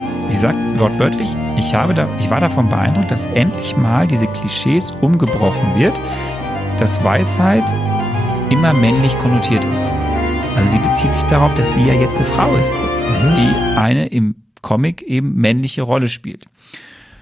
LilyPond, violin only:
\new Staff \with { instrumentName = "Violin" } { \time 3/4 \key c \minor \tempo 4 = 104 aes''8 g''16 aes''8 bes''16 aes''8 g''16 f''16 g''8 | c''16 d''16 ees''8 f''16 g''16 aes''16 g''16 f''8 ees''16 d''16 | c''4 b'4 r4 | c'''16 bes''16 aes''8 g''8 f''16 ees''16 g''16 f''16 ees''8 |
d''16 ees''16 f''8 g''16 aes''16 g''16 f''16 aes''16 g''16 b''8 | c'''16 bes''16 aes''8 g''8 f''16 ees''16 g''16 g''16 f''8 | ees''16 f''16 g''8 aes''16 g''16 aes''16 g''16 bes''16 aes''16 c'''8 | aes''16 bes''16 c'''8 d'''8 ees'''16 f'''16 g'''16 aes'''16 g'''8 | }